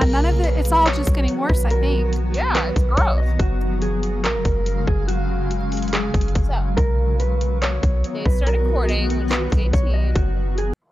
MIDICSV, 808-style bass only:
0, 0, Header, 1, 2, 480
1, 0, Start_track
1, 0, Tempo, 422535
1, 16, Time_signature, 4, 2, 24, 8
1, 12196, End_track
2, 0, Start_track
2, 0, Title_t, "808-style bass"
2, 0, Program_c, 0, 38
2, 16, Note_on_c, 0, 35, 111
2, 1171, Note_off_c, 0, 35, 0
2, 1216, Note_on_c, 0, 35, 101
2, 1447, Note_off_c, 0, 35, 0
2, 1697, Note_on_c, 0, 35, 99
2, 3091, Note_off_c, 0, 35, 0
2, 3136, Note_on_c, 0, 35, 103
2, 3367, Note_off_c, 0, 35, 0
2, 3378, Note_on_c, 0, 35, 114
2, 3838, Note_off_c, 0, 35, 0
2, 3856, Note_on_c, 0, 30, 108
2, 4816, Note_on_c, 0, 34, 100
2, 4833, Note_off_c, 0, 30, 0
2, 4936, Note_on_c, 0, 30, 102
2, 4953, Note_off_c, 0, 34, 0
2, 5050, Note_off_c, 0, 30, 0
2, 5056, Note_on_c, 0, 30, 101
2, 5517, Note_off_c, 0, 30, 0
2, 5537, Note_on_c, 0, 30, 102
2, 6931, Note_off_c, 0, 30, 0
2, 6977, Note_on_c, 0, 30, 102
2, 7207, Note_off_c, 0, 30, 0
2, 7219, Note_on_c, 0, 30, 112
2, 7678, Note_off_c, 0, 30, 0
2, 7696, Note_on_c, 0, 35, 113
2, 8851, Note_off_c, 0, 35, 0
2, 8896, Note_on_c, 0, 35, 101
2, 9127, Note_off_c, 0, 35, 0
2, 9378, Note_on_c, 0, 35, 106
2, 10771, Note_off_c, 0, 35, 0
2, 10816, Note_on_c, 0, 35, 101
2, 11047, Note_off_c, 0, 35, 0
2, 11058, Note_on_c, 0, 35, 112
2, 11518, Note_off_c, 0, 35, 0
2, 11536, Note_on_c, 0, 30, 104
2, 12196, Note_off_c, 0, 30, 0
2, 12196, End_track
0, 0, End_of_file